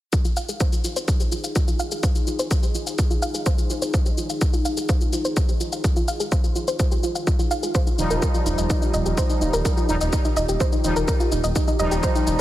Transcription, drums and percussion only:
0.13 kick, shaker
0.25 shaker
0.37 shaker
0.49 shaker
0.60 kick, shaker
0.72 shaker
0.84 shaker
0.96 shaker
1.08 kick, shaker
1.20 shaker
1.32 shaker
1.44 shaker
1.56 kick, shaker
1.68 shaker
1.79 shaker
1.91 shaker
2.03 kick, shaker
2.15 shaker
2.27 shaker
2.39 shaker
2.51 kick, shaker
2.63 shaker
2.75 shaker
2.87 shaker
2.99 kick, shaker
3.11 shaker
3.22 shaker
3.34 shaker
3.46 kick, shaker
3.58 shaker
3.70 shaker
3.82 shaker
3.94 kick, shaker
4.06 shaker
4.18 shaker
4.30 shaker
4.41 kick, shaker
4.53 shaker
4.65 shaker
4.77 shaker
4.89 kick, shaker
5.01 shaker
5.13 shaker
5.25 shaker
5.37 kick, shaker
5.49 shaker
5.60 shaker
5.72 shaker
5.84 kick, shaker
5.96 shaker
6.08 shaker
6.20 shaker
6.32 kick, shaker
6.44 shaker
6.56 shaker
6.68 shaker
6.79 kick, shaker
6.92 shaker
7.03 shaker
7.15 shaker
7.27 kick, shaker
7.39 shaker
7.51 shaker
7.63 shaker
7.75 kick, shaker
7.87 shaker
7.99 shaker
8.11 shaker
8.22 kick, shaker
8.34 shaker
8.46 shaker
8.58 shaker
8.70 kick, shaker
8.82 shaker
8.94 shaker
9.06 shaker
9.18 kick, shaker
9.30 shaker
9.41 shaker
9.53 shaker
9.65 kick, shaker
9.77 shaker
9.89 shaker
10.01 shaker
10.13 kick, shaker
10.25 shaker
10.37 shaker
10.49 shaker
10.60 kick, shaker
10.72 shaker
10.84 shaker
10.96 shaker
11.08 kick, shaker
11.20 shaker
11.32 shaker
11.44 shaker
11.56 kick, shaker
11.68 shaker
11.79 shaker
11.92 shaker
12.03 kick, shaker
12.15 shaker
12.27 shaker

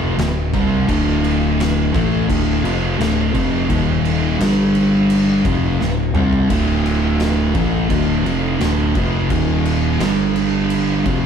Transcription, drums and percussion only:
0.19 snare, crash
0.54 kick, crash
0.89 kick, crash
1.24 crash
1.60 snare, crash
1.94 kick, crash
2.30 kick, crash
2.65 crash
3.01 snare, crash
3.35 kick, crash
3.70 kick, crash
4.05 crash
4.40 snare, crash
4.75 crash
5.10 crash
5.45 kick, crash
5.81 snare
6.15 mid tom
6.33 floor tom
6.50 kick, crash
6.86 crash
7.20 snare, crash
7.55 kick, crash
7.90 kick, crash
8.26 crash
8.60 snare, crash
8.95 kick, crash
9.30 kick, crash
9.65 crash
10.00 snare, crash
10.36 crash
10.70 crash
11.05 kick, crash

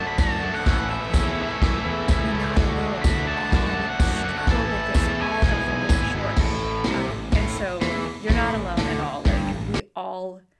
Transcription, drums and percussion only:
0.18 kick, snare, tambourine, crash
0.66 kick, snare, crash
1.14 kick, snare, tambourine, crash
1.62 kick, snare, crash
2.08 kick, snare, tambourine, crash
2.56 kick, snare, crash
3.04 kick, snare, tambourine, crash
3.52 kick, snare, crash
4.00 kick, snare, tambourine, crash
4.47 kick, snare, crash
4.94 kick, snare, tambourine, crash
5.42 kick, snare, crash
5.89 kick, snare, tambourine, crash
6.37 kick, snare, crash
6.84 snare, open hi-hat
7.32 kick, snare, open hi-hat
7.81 snare, open hi-hat
8.30 kick, snare, open hi-hat
8.77 snare, open hi-hat
9.25 kick, snare, open hi-hat
9.74 snare, open hi-hat

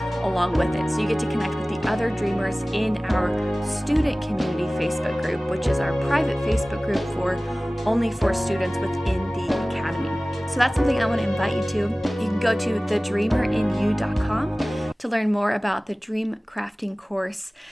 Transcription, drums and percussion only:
0.12 closed hi-hat
0.55 kick, closed hi-hat
0.98 closed hi-hat
1.40 closed hi-hat
1.83 snare, closed hi-hat
2.26 closed hi-hat
2.67 closed hi-hat
3.10 kick, closed hi-hat
3.54 closed hi-hat
3.96 kick, closed hi-hat
4.39 snare, closed hi-hat
4.82 closed hi-hat
5.23 closed hi-hat
5.66 kick, closed hi-hat
6.09 closed hi-hat
6.52 kick, closed hi-hat
6.94 snare, closed hi-hat
7.38 closed hi-hat
7.78 closed hi-hat
8.21 kick, closed hi-hat
8.65 closed hi-hat
9.06 kick, closed hi-hat
9.49 snare, closed hi-hat
9.92 closed hi-hat
10.33 closed hi-hat
10.76 kick, closed hi-hat
11.18 closed hi-hat
11.62 closed hi-hat
12.04 snare, closed hi-hat
12.47 closed hi-hat
12.88 closed hi-hat
13.31 kick, closed hi-hat
13.74 closed hi-hat
14.16 kick, closed hi-hat
14.59 snare, closed hi-hat

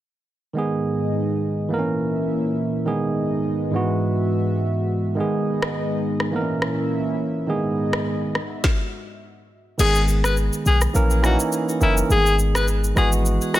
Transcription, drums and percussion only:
5.62 cross-stick
6.20 cross-stick
6.62 cross-stick
7.93 cross-stick
8.35 cross-stick
8.64 kick, snare
9.79 crash, shaker
9.95 shaker
10.08 shaker
10.24 cross-stick, shaker
10.37 shaker
10.53 shaker
10.66 shaker
10.81 cross-stick, shaker
10.95 shaker
11.10 shaker
11.24 cross-stick, shaker
11.40 shaker
11.52 shaker
11.69 shaker
11.81 shaker
11.97 shaker
12.10 shaker
12.26 shaker
12.39 shaker
12.55 cross-stick, shaker
12.68 shaker
12.84 shaker
12.97 cross-stick, shaker
13.12 shaker
13.26 shaker
13.41 shaker
13.54 cross-stick, shaker

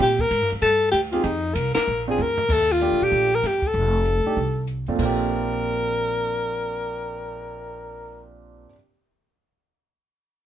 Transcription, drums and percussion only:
0.19 kick
0.31 kick, hi-hat pedal, ride
0.50 ride
0.62 kick, ride
0.93 kick, hi-hat pedal, ride
1.12 ride
1.24 kick, ride
1.55 kick, hi-hat pedal, ride
1.75 snare, ride
2.18 floor tom, hi-hat pedal
2.38 floor tom
2.49 kick, crash
2.81 closed hi-hat
3.00 open hi-hat
3.12 kick, open hi-hat
3.43 snare, closed hi-hat
3.62 kick, open hi-hat
3.73 kick, open hi-hat
4.05 closed hi-hat
4.25 open hi-hat
4.36 kick, open hi-hat
4.67 closed hi-hat
4.86 open hi-hat
4.99 kick, crash
5.18 cymbal swell

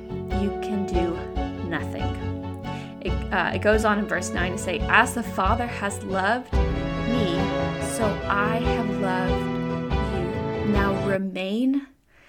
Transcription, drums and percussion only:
0.31 taiko
0.94 taiko
1.36 taiko
2.00 taiko
3.07 taiko
3.73 taiko
4.37 taiko
4.80 taiko
5.45 taiko
6.53 taiko
7.39 taiko
8.01 taiko
8.64 taiko
9.28 taiko
9.91 taiko
10.75 taiko

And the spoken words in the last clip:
you can do nothing. It, uh, it goes on in verse 9 to say, As the Father has loved me, so I have loved you. Now remain